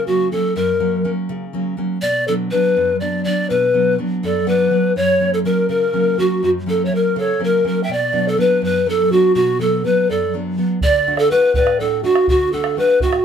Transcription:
Already playing: nylon-string guitar C#3
0.07 nylon-string guitar F#3 A#3 C#4, pan flute F#4
0.32 nylon-string guitar F#3 A#3 C#4, pan flute A4
0.56 nylon-string guitar F#2, pan flute A#4
0.80 nylon-string guitar F#3 A#3 C#4
1.04 nylon-string guitar F#3 A#3 C#4
1.29 nylon-string guitar C#3
1.53 nylon-string guitar F#3 A#3 C#4
1.77 nylon-string guitar F#3 A#3 C#4
2.02 nylon-string guitar B2, pan flute D5
2.28 nylon-string guitar F#3 B3 D4, pan flute A4
2.51 nylon-string guitar F#3 B3 D4, pan flute B4
2.77 nylon-string guitar F#2
3.00 nylon-string guitar F#3 B3 D4, pan flute D5
3.24 nylon-string guitar F#3 B3 D4, pan flute D5
3.50 nylon-string guitar B2, pan flute B4
3.74 nylon-string guitar F#3 B3 D4
3.98 nylon-string guitar F#3 B3 D4
4.23 nylon-string guitar F#2, pan flute A4 D5
4.46 nylon-string guitar F#3 B3 D4 F#5, pan flute B4
4.71 nylon-string guitar F#3 B3 D4
4.96 nylon-string guitar F#2, pan flute C#5
5.20 nylon-string guitar F#3 A#3 C#4
5.34 pan flute A4
5.45 nylon-string guitar F#3 A#3 C#4, pan flute A#4
5.69 nylon-string guitar C#3, pan flute A#4
5.93 nylon-string guitar F#3 A#3 C#4
6.18 nylon-string guitar F#3 A#3 C#4, pan flute F#4
6.43 nylon-string guitar F#2, pan flute F#4
6.66 nylon-string guitar F#3 A#3 C#4, pan flute A4
6.70 pan flute A4
6.85 pan flute C#5 E5
6.91 nylon-string guitar F#3 A#3 C#4, pan flute A#4
7.16 nylon-string guitar C#3, pan flute A4 C#5
7.39 nylon-string guitar F#3 A#3 C#4, pan flute A#4
7.44 pan flute A#4
7.64 nylon-string guitar F#3 A#3 C#4, pan flute A#4
7.83 pan flute E5 G5
7.89 nylon-string guitar B2, pan flute D5
8.13 nylon-string guitar F#3 B3 D4
8.28 pan flute A4
8.37 nylon-string guitar F#3 B3 D4, pan flute B4
8.62 nylon-string guitar F#2, pan flute B4
8.86 nylon-string guitar F#3 B3 D4, pan flute A4
9.11 nylon-string guitar F#3 B3 D4, pan flute F#4
9.35 nylon-string guitar B2, pan flute F#4
9.59 nylon-string guitar F#3 B3 D4, pan flute A4
9.84 nylon-string guitar F#3 B3 D4, pan flute B4
10.08 nylon-string guitar F#2, pan flute A4 D5
10.34 nylon-string guitar F#3 B3 D4
10.58 nylon-string guitar F#3 B3 D4
10.81 nylon-string guitar D3, pan flute D5, bombo low
11.07 nylon-string guitar A3 D4 F#4
11.17 pan flute A4, bombo rim
11.31 nylon-string guitar A3 D4 F#4, pan flute B4
11.42 bombo rim
11.54 nylon-string guitar A2, pan flute B4 D5, bombo low
11.67 bombo rim
11.80 nylon-string guitar A3 D4 F#4, pan flute A4
12.03 nylon-string guitar A3 D4 F#4, pan flute F#4
12.15 bombo rim
12.28 nylon-string guitar D3, pan flute F#4, bombo low
12.53 nylon-string guitar A3 D4 F#4, pan flute A4
12.64 bombo rim
12.77 nylon-string guitar A3 D4 F#4, pan flute B4
12.89 bombo rim
13.00 nylon-string guitar A2, pan flute F#4, bombo low
13.13 bombo rim

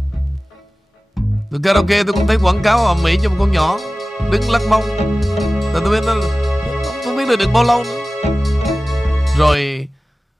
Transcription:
Already playing: harpsichord A3 C#4 E4
0.14 upright bass C#2
1.17 upright bass G#1
1.74 upright bass E2, harpsichord A3 C#4 E4
2.13 upright bass C#2, harpsichord G#3 C#4, string section G#4 C#5 E5 C#6, tambourine
2.20 harpsichord E4
2.39 tambourine
2.57 upright bass C#2
2.77 tambourine, triangle
2.97 tambourine
3.19 tambourine
3.38 upright bass C#2
3.59 tambourine
3.78 tambourine
4.00 tambourine
4.20 upright bass G#1
4.41 tambourine
4.59 tambourine
4.81 tambourine
4.99 upright bass C#2, harpsichord G#3 C#4 E4
5.22 upright bass F#2, tambourine
5.37 harpsichord G#3 C#4, tambourine
5.41 upright bass C#2, harpsichord E4
5.62 tambourine, triangle
5.82 upright bass C#2
6.03 tambourine, triangle
6.21 tambourine
6.43 tambourine
6.62 upright bass C#2
6.84 tambourine
7.02 tambourine
7.25 tambourine
7.43 upright bass B1
7.64 tambourine
7.84 tambourine
8.04 tambourine
8.23 upright bass C#2, harpsichord G#3 C#4 E4
8.45 tambourine
8.61 harpsichord A3 C#4, tambourine
8.65 upright bass C#2, harpsichord E4, string section A4 C#5
8.87 tambourine
9.05 upright bass C#2
9.27 tambourine, triangle
9.47 tambourine

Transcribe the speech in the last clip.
Từ karaoke tôi cũng thấy quảng cáo ở Mỹ cho một con nhỏ Đứng lắc mông. Rồi tôi biết tôi, tôi, tôi biết được được bao lâu nữa. Rồi